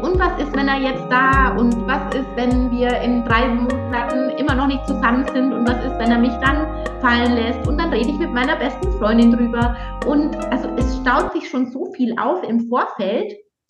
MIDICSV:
0, 0, Header, 1, 5, 480
1, 0, Start_track
1, 0, Key_signature, -4, "major"
1, 0, Tempo, 789474
1, 809, Time_signature, 4, 2, 24, 8
1, 6862, End_track
2, 0, Start_track
2, 0, Title_t, "Glass harmonica"
2, 0, Program_c, 0, 92
2, 0, Note_on_c, 0, 70, 69
2, 0, Note_on_c, 0, 78, 62
2, 0, Note_on_c, 0, 79, 61
2, 0, Note_on_c, 0, 87, 70
2, 547, Note_off_c, 0, 78, 0
2, 554, Note_off_c, 0, 70, 0
2, 566, Note_on_c, 0, 73, 65
2, 566, Note_on_c, 0, 82, 61
2, 2706, Note_off_c, 0, 73, 0
2, 2706, Note_off_c, 0, 82, 0
2, 2732, Note_on_c, 0, 72, 64
2, 2732, Note_on_c, 0, 80, 63
2, 4631, Note_off_c, 0, 80, 0
2, 4647, Note_on_c, 0, 82, 58
2, 6065, Note_off_c, 0, 79, 0
2, 6066, Note_off_c, 0, 72, 0
2, 6066, Note_off_c, 0, 87, 0
2, 6073, Note_off_c, 0, 82, 0
2, 6085, Note_on_c, 0, 71, 66
2, 6086, Note_on_c, 0, 88, 72
2, 6087, Note_on_c, 0, 81, 64
2, 6088, Note_on_c, 0, 78, 65
2, 6562, Note_off_c, 0, 71, 0
2, 6563, Note_off_c, 0, 81, 0
2, 6563, Note_off_c, 0, 88, 0
2, 6567, Note_on_c, 0, 70, 66
2, 6567, Note_on_c, 0, 79, 62
2, 6569, Note_on_c, 0, 87, 72
2, 6862, Note_off_c, 0, 70, 0
2, 6862, Note_off_c, 0, 78, 0
2, 6862, Note_off_c, 0, 79, 0
2, 6862, Note_off_c, 0, 87, 0
2, 6862, End_track
3, 0, Start_track
3, 0, Title_t, "Synth keys"
3, 0, Program_c, 1, 88
3, 0, Control_c, 1, 64, 127
3, 0, Note_on_c, 1, 56, 75
3, 0, Note_on_c, 1, 58, 51
3, 0, Note_on_c, 1, 60, 83
3, 0, Note_on_c, 1, 63, 61
3, 0, Note_on_c, 1, 67, 58
3, 0, Note_on_c, 1, 68, 94
3, 0, Note_on_c, 1, 70, 89
3, 0, Note_on_c, 1, 72, 102
3, 308, Note_off_c, 1, 56, 0
3, 316, Note_off_c, 1, 68, 0
3, 323, Note_on_c, 1, 68, 81
3, 336, Note_on_c, 1, 56, 65
3, 544, Note_off_c, 1, 67, 0
3, 545, Note_off_c, 1, 58, 0
3, 546, Note_off_c, 1, 63, 0
3, 567, Note_on_c, 1, 53, 54
3, 572, Note_on_c, 1, 51, 49
3, 575, Note_on_c, 1, 61, 60
3, 577, Control_c, 1, 64, 0
3, 578, Note_off_c, 1, 70, 0
3, 581, Note_off_c, 1, 72, 0
3, 582, Note_off_c, 1, 60, 0
3, 680, Control_c, 1, 64, 127
3, 746, Note_off_c, 1, 56, 0
3, 760, Note_on_c, 1, 66, 67
3, 777, Note_off_c, 1, 68, 0
3, 801, Note_on_c, 1, 67, 92
3, 806, Note_off_c, 1, 66, 0
3, 814, Note_on_c, 1, 55, 69
3, 1981, Note_off_c, 1, 67, 0
3, 1988, Note_off_c, 1, 55, 0
3, 2003, Note_on_c, 1, 70, 84
3, 2017, Note_on_c, 1, 58, 67
3, 2088, Note_off_c, 1, 70, 0
3, 2102, Note_off_c, 1, 58, 0
3, 2242, Note_on_c, 1, 73, 85
3, 2247, Note_off_c, 1, 61, 0
3, 2255, Note_on_c, 1, 61, 68
3, 2464, Note_off_c, 1, 53, 0
3, 2466, Note_off_c, 1, 51, 0
3, 2475, Note_off_c, 1, 61, 0
3, 2482, Note_on_c, 1, 75, 83
3, 2493, Note_off_c, 1, 73, 0
3, 2495, Note_on_c, 1, 63, 62
3, 2736, Control_c, 1, 64, 0
3, 2841, Control_c, 1, 64, 127
3, 2942, Note_off_c, 1, 75, 0
3, 2948, Note_off_c, 1, 63, 0
3, 2965, Note_on_c, 1, 55, 54
3, 2971, Note_on_c, 1, 58, 50
3, 2975, Note_on_c, 1, 60, 56
3, 3199, Note_on_c, 1, 75, 95
3, 3213, Note_on_c, 1, 63, 73
3, 3285, Note_off_c, 1, 75, 0
3, 3286, Note_off_c, 1, 55, 0
3, 3289, Note_off_c, 1, 58, 0
3, 3292, Note_off_c, 1, 60, 0
3, 3299, Note_off_c, 1, 63, 0
3, 3439, Note_on_c, 1, 77, 102
3, 3455, Note_on_c, 1, 65, 82
3, 3671, Note_off_c, 1, 77, 0
3, 3675, Note_off_c, 1, 65, 0
3, 3678, Note_on_c, 1, 77, 100
3, 3694, Note_on_c, 1, 65, 78
3, 3763, Note_off_c, 1, 77, 0
3, 3779, Note_off_c, 1, 65, 0
3, 3917, Note_on_c, 1, 75, 100
3, 3935, Note_on_c, 1, 63, 79
3, 4388, Note_off_c, 1, 63, 0
3, 4397, Note_on_c, 1, 72, 75
3, 4415, Note_on_c, 1, 60, 62
3, 4418, Note_off_c, 1, 75, 0
3, 4647, Note_on_c, 1, 55, 55
3, 4650, Note_on_c, 1, 58, 49
3, 4653, Note_on_c, 1, 63, 62
3, 4657, Control_c, 1, 64, 0
3, 4757, Control_c, 1, 64, 127
3, 4967, Note_off_c, 1, 55, 0
3, 4969, Note_off_c, 1, 58, 0
3, 4970, Note_off_c, 1, 63, 0
3, 5099, Note_off_c, 1, 72, 0
3, 5108, Note_off_c, 1, 60, 0
3, 6090, Note_on_c, 1, 56, 54
3, 6091, Note_on_c, 1, 57, 50
3, 6094, Note_on_c, 1, 59, 48
3, 6097, Control_c, 1, 64, 0
3, 6097, Note_on_c, 1, 64, 57
3, 6212, Control_c, 1, 64, 127
3, 6282, Note_on_c, 1, 75, 76
3, 6321, Note_on_c, 1, 76, 93
3, 6327, Note_off_c, 1, 75, 0
3, 6329, Note_off_c, 1, 64, 0
3, 6336, Note_on_c, 1, 64, 76
3, 6545, Note_off_c, 1, 56, 0
3, 6546, Note_off_c, 1, 57, 0
3, 6548, Note_off_c, 1, 59, 0
3, 6548, Note_off_c, 1, 76, 0
3, 6556, Note_off_c, 1, 64, 0
3, 6563, Note_on_c, 1, 72, 99
3, 6577, Control_c, 1, 64, 0
3, 6578, Note_on_c, 1, 60, 80
3, 6683, Control_c, 1, 64, 127
3, 6789, Note_off_c, 1, 72, 0
3, 6797, Note_off_c, 1, 60, 0
3, 6798, Note_on_c, 1, 68, 87
3, 6815, Note_on_c, 1, 56, 70
3, 6862, Note_off_c, 1, 56, 0
3, 6862, Note_off_c, 1, 68, 0
3, 6862, End_track
4, 0, Start_track
4, 0, Title_t, "808-style bass"
4, 0, Program_c, 2, 38
4, 0, Note_on_c, 2, 27, 96
4, 84, Note_off_c, 2, 27, 0
4, 90, Note_on_c, 2, 29, 100
4, 450, Note_on_c, 2, 27, 98
4, 459, Note_off_c, 2, 29, 0
4, 564, Note_off_c, 2, 27, 0
4, 811, Note_on_c, 2, 31, 110
4, 1506, Note_off_c, 2, 31, 0
4, 1532, Note_on_c, 2, 31, 97
4, 1991, Note_off_c, 2, 31, 0
4, 2007, Note_on_c, 2, 31, 100
4, 2252, Note_on_c, 2, 43, 94
4, 2261, Note_off_c, 2, 31, 0
4, 2374, Note_on_c, 2, 31, 97
4, 2383, Note_off_c, 2, 43, 0
4, 2486, Note_off_c, 2, 31, 0
4, 2730, Note_on_c, 2, 32, 110
4, 3191, Note_off_c, 2, 32, 0
4, 3454, Note_on_c, 2, 32, 103
4, 3816, Note_on_c, 2, 36, 89
4, 3826, Note_off_c, 2, 32, 0
4, 3927, Note_off_c, 2, 36, 0
4, 3930, Note_on_c, 2, 32, 103
4, 4293, Note_on_c, 2, 39, 95
4, 4303, Note_off_c, 2, 32, 0
4, 4633, Note_off_c, 2, 39, 0
4, 4650, Note_on_c, 2, 31, 110
4, 5345, Note_off_c, 2, 31, 0
4, 5373, Note_on_c, 2, 31, 107
4, 5832, Note_off_c, 2, 31, 0
4, 5848, Note_on_c, 2, 30, 105
4, 6545, Note_off_c, 2, 30, 0
4, 6573, Note_on_c, 2, 29, 110
4, 6862, Note_off_c, 2, 29, 0
4, 6862, End_track
5, 0, Start_track
5, 0, Title_t, "Drums"
5, 87, Note_on_c, 9, 36, 80
5, 148, Note_off_c, 9, 36, 0
5, 329, Note_on_c, 9, 37, 95
5, 390, Note_off_c, 9, 37, 0
5, 809, Note_on_c, 9, 36, 106
5, 809, Note_on_c, 9, 42, 66
5, 870, Note_off_c, 9, 36, 0
5, 870, Note_off_c, 9, 42, 0
5, 1043, Note_on_c, 9, 42, 76
5, 1104, Note_off_c, 9, 42, 0
5, 1287, Note_on_c, 9, 37, 106
5, 1288, Note_on_c, 9, 42, 66
5, 1348, Note_off_c, 9, 37, 0
5, 1349, Note_off_c, 9, 42, 0
5, 1526, Note_on_c, 9, 42, 67
5, 1529, Note_on_c, 9, 36, 82
5, 1587, Note_off_c, 9, 42, 0
5, 1590, Note_off_c, 9, 36, 0
5, 1762, Note_on_c, 9, 42, 62
5, 1823, Note_off_c, 9, 42, 0
5, 2007, Note_on_c, 9, 36, 84
5, 2008, Note_on_c, 9, 42, 64
5, 2068, Note_off_c, 9, 36, 0
5, 2069, Note_off_c, 9, 42, 0
5, 2250, Note_on_c, 9, 37, 93
5, 2251, Note_on_c, 9, 42, 62
5, 2311, Note_off_c, 9, 37, 0
5, 2312, Note_off_c, 9, 42, 0
5, 2494, Note_on_c, 9, 42, 68
5, 2555, Note_off_c, 9, 42, 0
5, 2729, Note_on_c, 9, 36, 103
5, 2730, Note_on_c, 9, 42, 68
5, 2790, Note_off_c, 9, 36, 0
5, 2791, Note_off_c, 9, 42, 0
5, 2966, Note_on_c, 9, 42, 81
5, 3027, Note_off_c, 9, 42, 0
5, 3210, Note_on_c, 9, 37, 109
5, 3210, Note_on_c, 9, 42, 67
5, 3271, Note_off_c, 9, 37, 0
5, 3271, Note_off_c, 9, 42, 0
5, 3445, Note_on_c, 9, 42, 66
5, 3506, Note_off_c, 9, 42, 0
5, 3686, Note_on_c, 9, 42, 68
5, 3747, Note_off_c, 9, 42, 0
5, 3928, Note_on_c, 9, 36, 85
5, 3929, Note_on_c, 9, 42, 64
5, 3989, Note_off_c, 9, 36, 0
5, 3990, Note_off_c, 9, 42, 0
5, 4171, Note_on_c, 9, 37, 103
5, 4172, Note_on_c, 9, 42, 62
5, 4231, Note_off_c, 9, 37, 0
5, 4232, Note_off_c, 9, 42, 0
5, 4412, Note_on_c, 9, 42, 68
5, 4473, Note_off_c, 9, 42, 0
5, 4649, Note_on_c, 9, 42, 64
5, 4650, Note_on_c, 9, 36, 105
5, 4710, Note_off_c, 9, 36, 0
5, 4710, Note_off_c, 9, 42, 0
5, 4885, Note_on_c, 9, 42, 77
5, 4946, Note_off_c, 9, 42, 0
5, 5129, Note_on_c, 9, 37, 107
5, 5130, Note_on_c, 9, 42, 62
5, 5190, Note_off_c, 9, 37, 0
5, 5190, Note_off_c, 9, 42, 0
5, 5367, Note_on_c, 9, 42, 67
5, 5370, Note_on_c, 9, 36, 80
5, 5427, Note_off_c, 9, 42, 0
5, 5431, Note_off_c, 9, 36, 0
5, 5606, Note_on_c, 9, 42, 65
5, 5667, Note_off_c, 9, 42, 0
5, 5848, Note_on_c, 9, 36, 84
5, 5849, Note_on_c, 9, 42, 63
5, 5909, Note_off_c, 9, 36, 0
5, 5910, Note_off_c, 9, 42, 0
5, 6092, Note_on_c, 9, 37, 100
5, 6093, Note_on_c, 9, 42, 64
5, 6153, Note_off_c, 9, 37, 0
5, 6154, Note_off_c, 9, 42, 0
5, 6335, Note_on_c, 9, 42, 72
5, 6396, Note_off_c, 9, 42, 0
5, 6571, Note_on_c, 9, 36, 104
5, 6573, Note_on_c, 9, 42, 64
5, 6632, Note_off_c, 9, 36, 0
5, 6634, Note_off_c, 9, 42, 0
5, 6809, Note_on_c, 9, 42, 77
5, 6862, Note_off_c, 9, 42, 0
5, 6862, End_track
0, 0, End_of_file